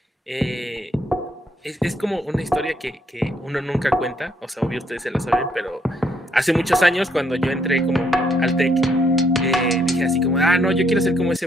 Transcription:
0.41 kick loud
0.41 closed hi-hat medium
0.76 closed hi-hat medium
0.94 kick loud
0.94 closed hi-hat medium
1.11 snare loud
1.11 closed hi-hat medium
1.29 closed hi-hat medium
1.47 closed hi-hat medium
1.82 kick loud
1.82 closed hi-hat medium
2.17 closed hi-hat medium
2.34 kick loud
2.34 closed hi-hat medium
2.52 snare loud
2.52 closed hi-hat medium
2.69 closed hi-hat medium
2.87 closed hi-hat medium
3.22 kick loud
3.22 closed hi-hat medium
3.57 closed hi-hat medium
3.74 kick loud
3.74 closed hi-hat medium
3.92 snare loud
3.92 closed hi-hat medium
4.10 closed hi-hat medium
4.27 closed hi-hat medium
4.62 kick loud
4.62 closed hi-hat medium
4.97 closed hi-hat medium
5.15 kick loud
5.15 closed hi-hat medium
5.32 snare loud
5.32 closed hi-hat medium
5.50 closed hi-hat medium
5.67 closed hi-hat medium
5.85 kick medium
6.03 11.36 F3 medium
6.03 11.36 C4 medium
6.03 8.81 C5 medium
6.03 11.36 F5 medium
6.03 kick loud
6.03 closed hi-hat medium
6.38 closed hi-hat medium
6.55 kick loud
6.55 closed hi-hat medium
6.73 snare loud
6.73 closed hi-hat medium
6.90 closed hi-hat medium
7.08 closed hi-hat medium
7.43 kick loud
7.43 closed hi-hat medium
7.78 closed hi-hat medium
7.95 kick loud
7.95 closed hi-hat medium
8.13 snare loud
8.13 closed hi-hat medium
8.31 closed hi-hat medium
8.48 closed hi-hat medium
8.83 11.36 A#4 medium
8.83 kick loud
8.83 closed hi-hat medium
9.18 closed hi-hat medium
9.36 kick medium
9.36 closed hi-hat medium
9.53 snare loud
9.53 closed hi-hat medium
9.71 closed hi-hat medium
9.88 closed hi-hat medium

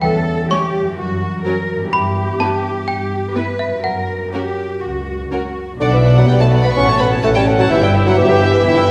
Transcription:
0.00 0.43 E2 medium
0.00 0.91 E3 soft
0.00 0.94 G3 soft
0.00 0.88 C#4 soft
0.00 0.50 A4 medium
0.00 1.93 C#5 soft
0.00 0.47 G5 medium
0.51 0.59 G3 soft
0.51 0.59 C#4 soft
0.51 0.97 G4 medium
0.51 0.59 C#5 soft
0.51 1.18 C#6 medium
0.81 1.86 F#2 soft
0.85 1.88 F#3 soft
0.89 1.90 C#4 soft
0.94 1.93 A#4 soft
0.98 1.38 F#2 medium
0.98 1.45 F#4 medium
1.45 1.53 F#3 soft
1.45 1.55 C#4 soft
1.45 1.92 A#4 soft
1.45 1.54 A#4 soft
1.75 3.77 G2 soft
1.79 3.79 B3 soft
1.84 3.82 E4 soft
1.88 3.84 B4 soft
1.93 2.32 G2 medium
1.93 3.32 G4 medium
1.93 2.37 B5 medium
2.40 2.48 B3 soft
2.40 2.49 E4 soft
2.40 2.48 B4 soft
2.40 2.84 A5 medium
2.88 3.27 G2 soft
2.88 3.56 G5 medium
3.35 3.43 B3 soft
3.35 3.44 E4 soft
3.35 3.84 B4 soft
3.35 3.44 B4 soft
3.59 3.82 E5 soft
3.66 5.73 F#2 soft
3.71 5.75 C#4 soft
3.75 6.11 F#4 soft
3.80 5.80 A#4 soft
3.84 4.25 F#2 soft
3.84 4.28 A#4 soft
3.84 5.27 F#5 medium
4.33 4.42 C#4 soft
4.33 4.41 F#4 soft
4.33 4.79 G4 medium
4.33 4.42 A#4 soft
4.82 5.23 C#2 soft
4.82 5.30 F#4 soft
5.31 5.39 C#4 soft
5.31 5.79 F#4 soft
5.31 5.40 F#4 soft
5.31 5.40 A#4 soft
5.80 6.23 B1 medium
5.80 6.78 B2 soft
5.80 6.23 B2 medium
5.80 5.94 D3 medium
5.80 6.25 D4 medium
5.80 5.92 D5 soft
5.80 5.86 D5 medium
5.80 5.92 F#5 soft
5.92 6.17 E3 medium
5.92 6.05 B4 soft
5.92 6.04 D5 soft
5.92 6.16 E5 soft
5.96 6.27 B3 soft
6.05 6.15 D5 soft
6.05 6.17 F#5 soft
6.12 6.59 F#4 soft
6.12 6.28 B4 soft
6.12 6.27 D5 soft
6.12 6.28 F#5 medium
6.17 6.29 F#3 medium
6.28 6.70 B1 medium
6.28 6.70 B1 soft
6.28 6.70 B2 medium
6.28 6.42 G3 medium
6.28 7.21 B3 medium
6.28 6.78 B3 soft
6.28 6.39 D5 soft
6.28 6.39 F#5 soft
6.28 6.33 G5 medium
6.40 6.64 A3 medium
6.40 6.52 B4 soft
6.40 6.51 D5 soft
6.40 6.48 A5 medium
6.45 6.78 B4 soft
6.52 6.63 D5 soft
6.52 6.64 F#5 soft
6.60 7.06 F#4 soft
6.60 6.76 B4 soft
6.60 6.75 B5 medium
6.64 6.70 B3 medium
6.64 6.76 D5 soft
6.75 7.17 A1 medium
6.75 7.18 A1 medium
6.75 7.18 A2 medium
6.75 7.73 A2 soft
6.75 6.87 C#4 medium
6.75 6.87 A4 soft
6.75 6.87 F#5 soft
6.75 6.99 C#6 medium
6.87 6.99 C#5 soft
6.87 6.99 A5 soft
6.92 7.73 C#4 soft
6.98 7.10 B3 medium
6.98 7.11 A4 soft
6.98 7.11 F#5 soft
6.98 7.06 B5 medium
7.08 7.72 F#4 soft
7.08 7.23 C#5 soft
7.08 7.23 A5 soft
7.23 7.65 A1 medium
7.23 7.65 A2 medium
7.23 7.29 A3 medium
7.23 7.69 C#4 medium
7.23 7.53 A4 soft
7.23 7.34 A4 soft
7.23 7.34 F#5 soft
7.23 7.27 A5 medium
7.34 7.46 G3 medium
7.34 7.47 C#5 soft
7.34 7.42 G5 medium
7.34 7.46 A5 soft
7.39 7.72 C#5 soft
7.47 7.59 A4 soft
7.47 7.59 F#5 soft
7.55 7.72 A4 soft
7.55 7.70 F#5 medium
7.59 7.64 F#3 medium
7.59 7.71 C#5 soft
7.59 7.70 A5 soft
7.70 8.12 G1 medium
7.70 8.64 G2 medium
7.70 8.12 G2 medium
7.70 7.82 E3 medium
7.70 8.17 E4 medium
7.70 7.82 G4 soft
7.70 7.82 E5 medium
7.70 7.82 E5 soft
7.82 7.93 G3 medium
7.82 7.94 B4 soft
7.82 7.94 G5 soft
7.82 7.91 G5 medium
7.86 8.79 B3 soft
7.94 8.06 G4 medium
7.94 8.06 E5 soft
8.02 8.32 E4 medium
8.02 8.18 B4 soft
8.02 8.17 G5 soft
8.07 8.17 F#3 medium
8.07 8.18 F#5 medium
8.17 8.59 G1 medium
8.17 8.60 G1 medium
8.17 8.59 G2 medium
8.17 8.26 E3 medium
8.17 8.29 G4 soft
8.17 8.64 G4 medium
8.17 8.48 B4 soft
8.17 8.29 E5 soft
8.17 8.91 E5 medium
8.24 8.32 F#3 medium
8.29 8.91 E3 medium
8.29 8.41 B4 soft
8.29 8.41 G5 soft
8.33 8.91 E4 soft
8.41 8.53 G4 medium
8.41 8.53 E5 medium
8.49 8.91 B4 soft
8.49 8.65 G5 soft
8.53 8.65 B4 soft
8.65 8.91 G1 medium
8.65 8.91 G2 medium
8.65 8.91 G2 soft
8.65 8.91 E4 medium
8.65 8.76 G4 soft
8.65 8.76 E5 medium
8.77 8.88 B4 soft
8.77 8.88 G5 soft
8.81 8.91 B3 soft

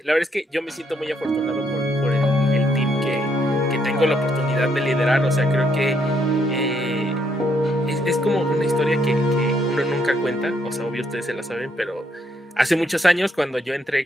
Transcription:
0.47 7.39 C#3 medium
0.47 7.42 C#5 medium
0.47 2.22 F5 loud
0.47 7.42 C#6 medium
0.96 3.94 G#3 medium
1.25 6.12 D#4 soft
1.93 5.33 F4 medium
2.05 7.41 A#4 medium
2.21 7.11 C#5 medium
2.21 2.81 G5 loud
2.79 3.96 G#5 loud
3.94 6.83 D#5 loud
4.23 7.42 G3 medium
4.33 7.42 D#4 medium
7.40 10.98 C#3 medium
7.40 10.98 A#4 soft
7.40 10.99 A#4 medium
7.59 11.17 G#3 medium
7.76 11.34 F4 medium
7.95 11.53 A#4 medium

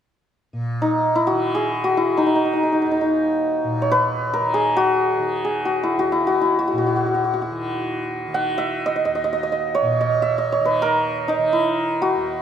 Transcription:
0.53 3.63 A#2 soft
0.82 1.21 D#4 medium
1.15 1.97 E4 medium
1.27 1.84 F#4 medium
1.31 2.08 D#3 soft
1.55 4.54 G#4 medium
1.84 4.76 F#4 medium
1.97 2.23 E4 medium
2.08 4.41 D#3 medium
2.17 2.26 D#4 medium
2.26 2.35 D#4 soft
2.35 2.44 D#4 soft
2.45 2.53 D#4 soft
2.53 2.63 D#4 soft
2.63 2.72 D#4 soft
2.72 2.81 D#4 soft
2.82 2.91 D#4 soft
2.86 5.96 D#2 soft
2.91 3.01 D#4 soft
3.01 5.89 D#4 soft
3.64 6.72 A#2 soft
3.82 6.35 C#5 medium
3.91 4.40 B4 medium
4.33 7.16 A#4 medium
4.41 5.19 D#3 soft
4.54 5.44 G#4 medium
4.77 5.65 F#4 medium
5.19 7.51 D#3 soft
5.44 8.48 G#4 medium
5.65 5.99 F#4 medium
5.83 6.12 E4 medium
5.96 9.05 D#2 soft
5.96 6.27 F#4 medium
6.12 6.41 E4 medium
6.27 6.58 F#4 medium
6.41 8.92 E4 medium
6.59 6.67 F#4 medium
6.67 6.77 F#4 soft
6.73 9.82 A#2 soft
6.78 6.86 F#4 soft
6.87 6.96 F#4 soft
6.96 7.06 F#4 soft
7.06 7.14 F#4 soft
7.15 7.24 F#4 soft
7.24 7.33 F#4 soft
7.34 7.41 F#4 soft
7.42 10.65 F#4 soft
7.51 8.28 D#3 soft
8.28 10.60 D#3 medium
8.34 10.47 F#5 medium
8.58 8.92 E5 medium
8.86 8.95 D#5 medium
8.96 9.05 D#5 medium
9.05 12.16 D#2 soft
9.05 9.15 D#5 medium
9.15 9.24 D#5 medium
9.24 9.32 D#5 medium
9.33 9.43 D#5 medium
9.43 9.52 D#5 medium
9.52 10.00 D#5 medium
9.75 10.52 C#5 medium
9.82 12.42 A#2 medium
10.01 10.28 D#5 medium
10.22 10.44 E5 medium
10.38 11.59 D#5 medium
10.52 12.42 C#5 medium
10.60 11.39 D#3 medium
10.65 10.88 B4 medium
10.82 12.42 A#4 medium
11.28 12.42 D#4 medium
11.39 12.42 D#3 medium
11.53 12.42 E4 medium
12.02 12.42 F#4 medium
12.16 12.42 D#2 medium

